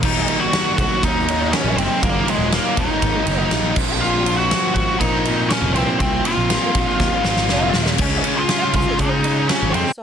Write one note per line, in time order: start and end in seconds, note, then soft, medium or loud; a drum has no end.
0.02 0.21 D#1 loud
0.02 1.53 D#2 loud
0.02 0.53 A#2 loud
0.02 0.29 D#3 loud
0.02 0.28 F#3 loud
0.02 0.28 A#3 loud
0.02 0.39 D#4 medium
0.02 0.27 D#4 loud
0.02 0.42 D#5 loud
0.02 kick loud
0.02 crash loud
0.27 0.52 D#3 medium
0.27 0.53 F#3 medium
0.27 0.54 A#3 medium
0.27 0.54 D#4 medium
0.27 ride medium
0.40 0.75 F#4 medium
0.40 0.78 F#5 loud
0.52 1.29 D#3 medium
0.52 1.28 F#3 medium
0.52 1.28 A#3 medium
0.52 1.27 D#4 medium
0.52 snare loud
0.52 ride loud
0.78 0.88 C2 medium
0.78 1.02 F#4 medium
0.78 1.02 F#5 medium
0.78 kick medium
0.78 ride medium
1.03 1.51 D#2 loud
1.03 1.50 D#4 medium
1.03 1.55 D#5 loud
1.03 kick medium
1.03 ride loud
1.28 1.53 D#3 medium
1.28 1.54 F#3 medium
1.28 1.55 A#3 medium
1.28 1.54 D#4 medium
1.28 ride medium
1.53 2.01 D#2 medium
1.53 2.02 A#2 loud
1.53 1.78 D#3 loud
1.53 1.78 F#3 loud
1.53 1.78 A#3 loud
1.53 1.76 C#4 medium
1.53 1.77 D#4 loud
1.53 1.77 C#5 medium
1.53 snare loud
1.53 ride loud
1.64 1.74 A#1 loud
1.77 1.86 F#1 medium
1.77 2.03 D#3 medium
1.77 2.03 F#3 medium
1.77 2.04 A#3 medium
1.77 2.01 C4 medium
1.77 2.04 D#4 medium
1.77 2.03 C5 medium
1.77 ride medium
2.03 2.22 F#1 medium
2.03 2.52 D#2 loud
2.03 2.53 A#2 loud
2.03 2.29 D#3 medium
2.03 2.27 F#3 loud
2.03 2.28 A#3 loud
2.03 2.27 A#3 medium
2.03 2.26 D#4 loud
2.03 2.28 A#4 loud
2.03 kick loud
2.03 ride loud
2.28 2.51 D#3 medium
2.28 2.52 F#3 medium
2.28 2.52 G#3 medium
2.28 2.53 A#3 medium
2.28 2.53 D#4 medium
2.28 2.52 G#4 medium
2.28 ride medium
2.38 2.58 D#1 medium
2.52 3.27 D#3 medium
2.52 3.27 F#3 medium
2.52 3.27 A#3 medium
2.52 2.76 A#3 medium
2.52 3.26 D#4 medium
2.52 2.79 A#4 medium
2.52 snare loud
2.52 ride loud
2.77 2.87 D#1 loud
2.77 3.74 D#4 medium
2.77 3.74 D#5 medium
2.77 kick medium
2.77 ride medium
3.02 3.12 G#1 loud
3.02 kick medium
3.02 ride loud
3.26 3.45 F#1 loud
3.26 3.51 D#3 medium
3.26 3.52 F#3 medium
3.26 3.53 A#3 medium
3.26 3.52 D#4 medium
3.26 ride medium
3.50 3.60 A#1 medium
3.50 3.75 D#2 loud
3.50 3.75 A#2 loud
3.50 3.75 D#3 loud
3.50 3.76 F#3 loud
3.50 3.78 A#3 loud
3.50 3.76 D#4 loud
3.50 snare loud
3.50 ride loud
3.63 3.73 A#1 loud
3.76 4.52 A#1 loud
3.76 4.02 A#2 medium
3.76 4.02 F3 medium
3.76 4.03 A#3 medium
3.76 4.03 C4 loud
3.76 4.04 F4 loud
3.76 kick loud
3.76 crash loud
4.00 4.56 A#2 loud
4.00 4.51 F3 medium
4.00 4.29 A#3 loud
4.00 4.28 C4 loud
4.00 4.36 F4 medium
4.00 4.27 F4 loud
4.00 4.37 F5 loud
4.26 4.52 A#3 medium
4.26 4.53 C4 medium
4.26 4.53 F4 medium
4.26 ride medium
4.37 4.73 F#4 medium
4.37 4.73 F#5 loud
4.51 5.52 F3 medium
4.51 5.28 A#3 medium
4.51 5.26 C4 medium
4.51 5.26 F4 medium
4.51 snare loud
4.51 ride loud
4.74 4.85 G#1 medium
4.74 4.99 F#4 medium
4.74 4.99 F#5 loud
4.74 kick medium
4.74 ride medium
4.99 5.48 A#2 loud
4.99 5.47 D#4 medium
4.99 5.51 D#5 loud
4.99 kick medium
4.99 ride loud
5.25 5.51 A#3 medium
5.25 5.52 C4 medium
5.25 5.53 F4 medium
5.25 ride medium
5.49 6.00 A#2 loud
5.49 6.02 F3 loud
5.49 5.77 A#3 loud
5.49 5.75 C#4 medium
5.49 5.74 C#5 medium
5.49 snare loud
5.49 ride loud
5.53 5.76 C4 loud
5.53 5.76 F4 loud
5.62 5.72 F1 loud
5.73 5.84 C2 medium
5.73 6.02 C4 medium
5.73 6.03 F4 medium
5.73 5.98 C5 medium
5.73 ride medium
5.78 6.01 A#3 medium
5.78 6.00 C4 medium
5.99 6.19 C2 medium
5.99 6.50 A#2 medium
5.99 6.50 F3 loud
5.99 6.26 A#3 loud
5.99 6.24 C4 medium
5.99 6.25 C4 loud
5.99 6.25 C5 loud
5.99 kick loud
5.99 ride loud
6.03 6.25 F4 loud
6.25 6.50 A#3 medium
6.25 6.51 C4 medium
6.25 6.53 F4 medium
6.25 7.72 F4 medium
6.25 7.22 F5 loud
6.25 ride medium
6.37 6.56 A#1 medium
6.50 7.50 F3 medium
6.50 7.26 A#3 medium
6.50 7.25 C4 medium
6.50 7.25 F4 medium
6.50 snare loud
6.50 ride loud
6.75 6.84 A#1 loud
6.75 kick loud
6.75 ride medium
7.00 7.09 D#2 loud
7.00 kick medium
7.00 snare medium
7.22 7.47 G#1 medium
7.22 7.51 F4 medium
7.22 7.70 D#5 loud
7.22 snare medium
7.26 7.50 A#3 medium
7.26 7.50 C4 medium
7.37 snare medium
7.49 7.72 F1 medium
7.49 7.98 A#2 medium
7.49 8.00 F3 medium
7.49 7.76 A#3 medium
7.49 7.74 C4 loud
7.49 7.74 F4 loud
7.49 snare medium
7.74 7.96 D#1 medium
7.74 7.99 A#3 medium
7.74 7.99 C4 medium
7.74 8.01 F4 medium
7.74 snare loud
7.86 snare loud
7.98 8.18 C#2 loud
7.98 9.49 C#3 loud
7.98 8.49 G#3 loud
7.98 8.27 C#4 loud
7.98 8.35 C#4 medium
7.98 8.26 F4 loud
7.98 8.24 G#4 medium
7.98 8.39 C#5 loud
7.98 kick loud
7.98 crash loud
8.24 8.50 C#4 medium
8.24 8.51 F4 medium
8.24 8.51 G#4 medium
8.24 ride medium
8.37 8.72 F4 medium
8.37 8.75 F5 loud
8.49 9.49 G#3 medium
8.49 9.26 C#4 medium
8.49 9.24 F4 medium
8.49 9.24 G#4 medium
8.49 snare loud
8.49 ride medium
8.73 8.83 C2 medium
8.73 8.98 F4 medium
8.73 8.98 F5 loud
8.73 kick medium
8.73 ride medium
8.99 9.47 C#3 loud
8.99 9.46 D#4 medium
8.99 9.52 D#5 loud
8.99 kick medium
8.99 ride loud
9.24 9.50 C#4 medium
9.24 9.50 F4 medium
9.24 9.50 G#4 medium
9.24 ride medium
9.49 9.93 C#3 loud
9.49 9.93 G#3 medium
9.49 9.72 C#4 medium
9.49 9.75 C#4 loud
9.49 9.73 F4 loud
9.49 9.72 G#4 loud
9.49 9.75 C#5 medium
9.49 snare loud
9.49 ride medium
9.62 9.72 G#1 loud
9.73 9.83 F2 medium
9.73 9.93 C4 medium
9.73 9.93 C#4 medium
9.73 9.93 F4 medium
9.73 9.93 G#4 medium
9.73 9.93 C5 medium
9.73 ride medium